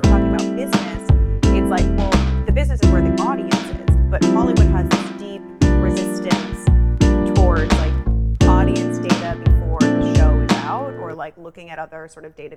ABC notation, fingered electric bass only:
X:1
M:4/4
L:1/8
Q:"Swing 16ths" 1/4=86
K:Dm
V:1 name="Fingered electric bass" clef=bass
A,,, z2 G,,, z E,,, C,, C,, | D,, z2 C,, z D,, z2 | C,, z2 B,,, z G,,, C,, A,,, | B,,, z2 A,,, z B,,, z2 |]